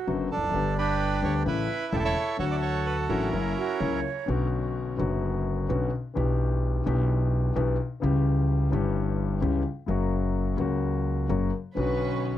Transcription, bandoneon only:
0.31 0.77 D4 medium
0.31 0.74 A4 medium
0.78 1.43 D4 medium
0.78 1.43 G4 medium
0.78 1.21 B4 medium
1.24 1.34 C#5 medium
1.47 2.36 E4 medium
1.47 1.90 B4 medium
1.93 1.98 G4 medium
1.93 1.96 A4 medium
1.99 2.04 A4 medium
2.05 2.37 A4 medium
2.05 2.37 C#5 medium
2.05 2.37 E5 medium
2.39 3.29 F#4 medium
2.39 3.29 A4 medium
2.39 2.45 C#5 medium
2.51 2.56 D5 medium
2.62 2.86 C#5 medium
2.86 2.97 B4 medium
3.09 4.00 C#4 medium
3.09 4.01 E4 soft
3.09 4.00 A#4 medium

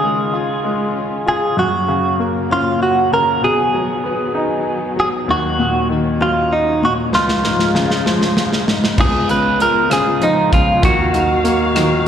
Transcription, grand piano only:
0.00 1.53 C#3 soft
0.00 0.63 G#3 soft
0.33 1.25 F4 soft
0.64 1.54 G#3 soft
1.26 1.56 F4 soft
1.57 3.38 F#2 medium
1.88 3.08 C#3 soft
2.19 3.39 A#3 soft
2.50 3.40 C#4 soft
3.12 3.42 C#3 soft
3.42 5.23 B2 medium
3.74 4.93 F#3 soft
4.04 5.24 B3 soft
4.35 5.25 D#4 medium
4.96 5.27 F#3 soft
5.28 7.09 D#2 medium
5.59 6.78 A#2 soft
5.89 7.09 D#3 soft
6.21 7.10 F#3 soft
6.82 7.12 A#2 soft
7.13 8.94 C#2 medium
7.44 8.63 G#2 soft
7.75 8.94 C#3 soft
8.06 8.95 F3 soft
8.67 8.97 G#2 soft
8.98 10.79 C#2 medium
9.29 9.88 C#3 soft
9.59 10.79 G#3 soft
9.90 10.50 C#3 soft
10.21 10.81 F3 soft
10.51 10.82 C#3 soft
10.82 12.07 D#2 medium
11.13 11.74 D#3 medium
11.44 12.07 A#3 soft
11.75 12.07 D#3 medium

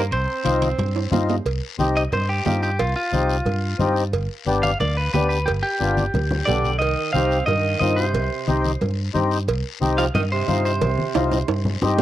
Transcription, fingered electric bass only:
0.00 0.13 G2 medium
0.12 0.25 C2 loud
0.46 0.72 C2 medium
0.79 1.06 G2 loud
1.12 1.39 G2 medium
1.45 1.59 C2 medium
1.79 2.06 C2 medium
2.13 2.39 G2 loud
2.46 2.81 G2 medium
2.80 2.93 C2 medium
3.13 3.40 C2 medium
3.46 3.73 G2 loud
3.79 4.15 G2 medium
4.13 4.27 G1 loud
4.47 4.73 G1 medium
4.81 5.07 D2 loud
5.14 5.49 D2 medium
5.47 5.61 G1 medium
5.81 6.07 G1 medium
6.14 6.41 D2 medium
6.47 6.81 B1 medium
6.81 6.94 C2 loud
7.14 7.41 C2 medium
7.47 7.74 G2 medium
7.81 8.16 G2 medium
8.14 8.28 C2 loud
8.48 8.75 C2 medium
8.81 9.08 G2 loud
9.15 9.49 G2 medium
9.48 9.61 C2 loud
9.81 10.08 C2 medium
10.15 10.41 G2 loud
10.48 10.83 G2 medium
10.82 10.95 C2 loud
11.15 11.42 C2 medium
11.49 11.75 G2 medium
11.83 12.01 G2 medium

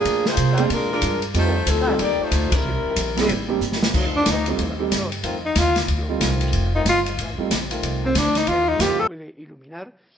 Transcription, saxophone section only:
0.00 0.24 F3 medium
0.00 0.24 A#3 medium
0.00 0.24 D4 medium
0.00 0.24 G#4 medium
0.26 0.67 A#3 medium
0.26 0.67 F4 medium
0.26 0.67 G#4 medium
0.26 0.67 C5 medium
0.70 0.91 G#3 medium
0.70 0.91 D4 medium
0.70 0.91 F4 medium
0.70 0.72 A4 medium
0.70 0.91 A#4 medium
0.92 1.21 G#3 medium
0.92 1.21 D4 medium
0.92 1.21 F4 medium
0.92 1.21 A#4 medium
1.37 1.66 A3 medium
1.37 1.66 D#4 medium
1.37 1.66 F4 medium
1.37 1.66 C5 medium
1.69 2.00 F3 medium
1.69 2.00 C4 medium
1.69 2.00 D#4 medium
1.69 2.00 A4 medium
2.01 2.19 A#3 medium
2.01 2.19 D#4 medium
2.01 2.19 G4 medium
2.01 2.19 D5 medium
2.21 2.53 A3 medium
2.21 2.53 D#4 medium
2.21 2.53 F4 medium
2.21 2.53 C5 medium
2.54 3.18 G3 medium
2.54 3.18 C4 medium
2.54 3.18 E4 medium
2.54 3.18 A#4 medium

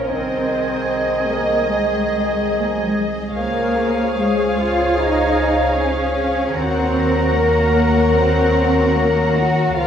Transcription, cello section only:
0.07 1.28 C4 medium
1.30 1.71 A#3 medium
1.71 2.58 G#3 soft
2.60 2.69 A#3 soft
2.69 2.78 G#3 soft
2.79 2.88 F#3 medium
2.87 2.96 G#3 soft
3.37 4.13 A#3 medium
4.18 4.58 G#3 medium
4.56 4.97 F4 medium
4.98 5.79 D#4 medium
5.78 6.55 C#4 medium
6.55 7.36 C4 medium
7.37 8.14 A#3 medium
8.15 8.94 C4 medium
8.95 9.36 A#3 medium
9.36 9.77 F#4 medium
9.77 9.86 F4 medium

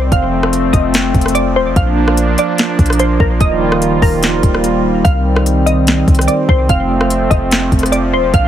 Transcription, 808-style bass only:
0.00 0.11 C2 loud
0.12 0.71 F1 loud
0.73 1.13 F1 loud
1.15 1.57 F1 loud
1.56 1.67 D#1 loud
1.66 1.76 F1 loud
1.76 2.35 A#1 loud
2.79 3.18 A#1 loud
3.20 3.40 A#1 loud
3.41 4.00 D#1 loud
4.02 4.42 D#1 loud
4.43 5.02 D#1 loud
5.05 6.04 C2 loud
6.08 6.27 C2 loud
6.49 6.69 C2 loud
6.69 7.29 F1 loud
7.31 7.70 F1 loud
7.72 8.15 F1 loud
8.13 8.25 D#1 loud
8.23 8.33 F1 loud
8.34 8.47 A#1 loud

